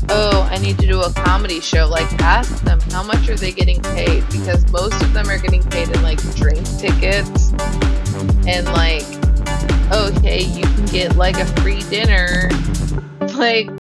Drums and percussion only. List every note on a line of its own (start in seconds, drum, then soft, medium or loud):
0.09 closed hi-hat medium
0.09 open hi-hat loud
0.09 cabasa medium
0.22 snare soft
0.22 closed hi-hat medium
0.22 cabasa soft
0.31 kick loud
0.31 snare loud
0.31 closed hi-hat loud
0.31 cabasa soft
0.46 closed hi-hat soft
0.56 closed hi-hat medium
0.56 open hi-hat loud
0.56 cabasa medium
0.69 snare soft
0.69 closed hi-hat medium
0.69 cabasa soft
0.79 kick loud
0.79 closed hi-hat medium
0.79 cabasa soft
0.93 closed hi-hat medium
0.93 closed hi-hat soft
1.02 closed hi-hat medium
1.02 open hi-hat loud
1.02 cabasa medium
1.16 closed hi-hat medium
1.16 cabasa soft
1.26 kick loud
1.26 snare loud
1.26 closed hi-hat loud
1.26 cabasa soft
1.40 closed hi-hat medium
1.49 snare medium
1.49 closed hi-hat medium
1.49 open hi-hat loud
1.49 cabasa medium
1.63 closed hi-hat medium
1.63 cabasa soft
1.72 kick loud
1.72 cross-stick medium
1.72 closed hi-hat medium
1.72 cabasa soft
1.86 closed hi-hat soft
1.96 closed hi-hat medium
1.96 open hi-hat loud
1.96 cabasa medium
2.10 closed hi-hat medium
2.10 cabasa soft
2.19 kick loud
2.19 snare loud
2.19 closed hi-hat medium
2.19 cabasa soft
2.33 closed hi-hat soft
2.43 cross-stick medium
2.43 closed hi-hat medium
2.43 open hi-hat loud
2.43 cabasa medium
2.57 closed hi-hat medium
2.57 cabasa soft
2.66 kick loud
2.66 closed hi-hat medium
2.66 cabasa soft
2.80 snare medium
2.80 closed hi-hat soft
2.90 closed hi-hat medium
2.90 open hi-hat loud
2.90 cabasa medium
3.04 snare soft
3.04 closed hi-hat medium
3.04 cabasa soft
3.13 kick loud
3.13 snare loud
3.13 closed hi-hat medium
3.13 cabasa soft
3.27 closed hi-hat medium
3.37 closed hi-hat medium
3.37 open hi-hat loud
3.37 cabasa medium
3.51 closed hi-hat medium
3.51 cabasa soft
3.60 kick loud
3.60 closed hi-hat medium
3.60 cabasa soft
3.74 closed hi-hat soft
3.74 cabasa soft
3.83 closed hi-hat medium
3.83 open hi-hat loud
3.83 cabasa medium
3.97 snare medium
3.97 closed hi-hat medium
3.97 cabasa soft
4.07 kick loud
4.07 snare loud
4.07 closed hi-hat medium
4.07 cabasa soft
4.21 closed hi-hat soft
4.31 closed hi-hat medium
4.31 open hi-hat loud
4.31 cabasa medium
4.44 snare soft
4.44 closed hi-hat medium
4.44 cabasa soft
4.53 kick loud
4.53 closed hi-hat medium
4.53 cabasa soft
4.67 closed hi-hat soft
4.77 cross-stick medium
4.77 closed hi-hat medium
4.77 open hi-hat loud
4.77 cabasa medium
4.91 closed hi-hat medium
4.91 cabasa soft
5.00 kick loud
5.00 snare loud
5.00 closed hi-hat medium
5.00 cabasa soft
5.14 closed hi-hat soft
5.23 snare medium
5.23 closed hi-hat medium
5.23 open hi-hat loud
5.23 cabasa medium
5.38 closed hi-hat medium
5.38 cabasa soft
5.48 kick loud
5.48 cross-stick medium
5.48 closed hi-hat medium
5.48 cabasa soft
5.61 closed hi-hat soft
5.71 closed hi-hat medium
5.71 open hi-hat loud
5.71 cabasa medium
5.85 closed hi-hat medium
5.85 cabasa soft
5.94 kick loud
5.94 snare loud
5.94 closed hi-hat medium
5.94 cabasa soft
6.08 closed hi-hat soft
6.18 cross-stick medium
6.18 closed hi-hat medium
6.18 open hi-hat loud
6.18 cabasa medium
6.32 closed hi-hat medium
6.32 cabasa soft
6.42 kick loud
6.42 closed hi-hat medium
6.42 cabasa soft
6.55 snare medium
6.55 closed hi-hat soft
6.65 closed hi-hat medium
6.65 open hi-hat loud
6.65 cabasa medium
6.79 snare soft
6.79 closed hi-hat medium
6.79 cabasa soft
6.88 kick loud
6.88 snare loud
6.88 closed hi-hat medium
6.88 cabasa soft
7.02 closed hi-hat soft
7.12 closed hi-hat medium
7.12 open hi-hat loud
7.12 cabasa medium
7.25 closed hi-hat medium
7.25 cabasa soft
7.35 kick loud
7.35 closed hi-hat medium
7.35 cabasa soft
7.49 closed hi-hat soft
7.59 closed hi-hat medium
7.59 open hi-hat loud
7.59 cabasa medium
7.72 snare medium
7.72 closed hi-hat medium
7.72 cabasa soft
7.82 kick loud
7.82 snare loud
7.82 closed hi-hat medium
7.82 cabasa soft
7.96 closed hi-hat soft
8.06 closed hi-hat medium
8.06 open hi-hat loud
8.06 cabasa medium
8.19 snare soft
8.19 closed hi-hat medium
8.19 cabasa soft
8.29 kick loud
8.29 closed hi-hat medium
8.29 cabasa soft
8.43 closed hi-hat medium
8.43 closed hi-hat soft
8.52 closed hi-hat medium
8.52 open hi-hat loud
8.52 cabasa medium
8.66 closed hi-hat medium
8.66 cabasa soft
8.75 kick loud
8.75 snare loud
8.75 closed hi-hat medium
8.75 cabasa soft
8.89 closed hi-hat medium
8.99 snare soft
8.99 closed hi-hat medium
8.99 open hi-hat loud
8.99 cabasa medium
9.13 closed hi-hat medium
9.13 cabasa soft
9.22 kick loud
9.22 cross-stick medium
9.22 closed hi-hat medium
9.22 cabasa soft
9.36 closed hi-hat soft
9.46 closed hi-hat medium
9.46 open hi-hat loud
9.46 cabasa medium
9.60 closed hi-hat medium
9.60 cabasa soft
9.69 kick loud
9.69 snare loud
9.69 closed hi-hat medium
9.69 cabasa soft
9.83 closed hi-hat soft
9.92 cross-stick medium
9.92 closed hi-hat medium
9.92 open hi-hat loud
9.92 cabasa medium
10.07 closed hi-hat medium
10.07 cabasa soft
10.16 kick loud
10.16 closed hi-hat medium
10.16 cabasa soft
10.30 snare medium
10.30 closed hi-hat medium
10.40 closed hi-hat medium
10.40 open hi-hat loud
10.40 cabasa medium
10.54 snare soft
10.54 closed hi-hat medium
10.54 cabasa soft
10.63 kick loud
10.63 snare loud
10.63 closed hi-hat medium
10.63 cabasa soft
10.77 closed hi-hat medium
10.87 snare loud
10.87 closed hi-hat medium
10.87 open hi-hat loud
10.87 cabasa medium
11.00 snare loud
11.00 closed hi-hat medium
11.00 cabasa soft
11.10 kick loud
11.10 cross-stick medium
11.10 snare loud
11.10 closed hi-hat medium
11.10 cabasa soft
11.24 snare loud
11.24 closed hi-hat medium
11.24 closed hi-hat soft
11.24 cabasa soft
11.34 closed hi-hat medium
11.34 open hi-hat loud
11.34 cabasa medium
11.47 snare medium
11.47 closed hi-hat medium
11.47 cabasa soft
11.57 kick loud
11.57 snare loud
11.57 closed hi-hat medium
11.57 cabasa soft
11.71 closed hi-hat soft
11.71 cabasa soft
11.80 closed hi-hat medium
11.80 open hi-hat loud
11.80 cabasa medium
11.94 snare medium
11.94 closed hi-hat medium
11.94 cabasa soft
12.04 kick loud
12.04 closed hi-hat medium
12.04 cabasa soft
12.18 closed hi-hat medium
12.18 closed hi-hat soft
12.18 cabasa soft
12.27 closed hi-hat medium
12.27 open hi-hat loud
12.27 cabasa medium
12.41 closed hi-hat medium
12.41 cabasa soft
12.50 snare loud
12.50 closed hi-hat medium
12.50 cabasa soft
12.64 closed hi-hat medium
12.64 cabasa soft
12.74 snare soft
12.74 closed hi-hat medium
12.74 open hi-hat loud
12.74 cabasa medium
12.88 closed hi-hat medium
12.88 cabasa soft
12.98 cross-stick medium
12.98 closed hi-hat medium
13.11 closed hi-hat soft
13.21 cabasa medium
13.35 closed hi-hat medium
13.35 cabasa soft
13.44 closed hi-hat medium
13.44 cabasa soft
13.58 closed hi-hat soft
13.68 cross-stick medium
13.68 closed hi-hat medium
13.68 cabasa medium